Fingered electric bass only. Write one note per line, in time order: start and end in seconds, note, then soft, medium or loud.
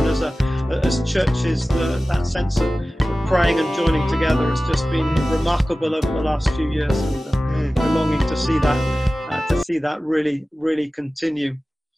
0.00 0.19 G1 medium
0.41 0.82 C2 loud
0.84 1.25 A1 medium
1.28 1.69 B1 loud
1.71 2.12 C2 medium
2.14 2.36 F1 medium
2.38 2.57 G1 medium
2.57 2.79 A1 medium
3.00 3.42 A1 medium
3.87 4.29 C2 loud
4.31 4.72 B1 medium
4.74 5.15 C2 loud
5.17 5.59 G1 medium
6.04 6.46 A1 medium
6.46 6.88 C2 medium
6.91 7.12 G1 medium
7.34 7.75 C2 loud
7.77 8.19 A1 loud
8.21 8.62 B1 medium
8.64 9.05 C2 medium
9.51 9.63 F1 medium